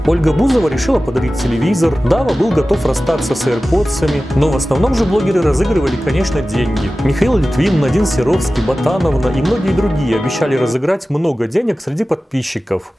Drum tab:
CC |----------------|----------------|x---------------|----------------|
HH |----------------|----------------|x-xxx-xxx-xxx-xx|x-xxx-xxx-xxx-xx|
SD |----o-------o---|----o---oooooooo|----o-------o---|----o-------o---|
BD |o-----o---o-----|o-----o-o-------|o-----o---o-----|o-----o---o---o-|

CC |----------------|----------------|
HH |x-xxx-xxx-xxx-xx|x-xxx-ox--------|
SD |----o-------o---|----o-----------|
BD |o-----o---o-----|o-----o---------|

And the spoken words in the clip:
Ольга Бузова решила подарить телевизор. Дава был готов расстаться с AirPods, но в основном же блогеры разыгрывали, конечно, деньги. Михаил Литвин, Надин Серовский, Батановна и многие другие обещали разыграть много денег среди подписчиков.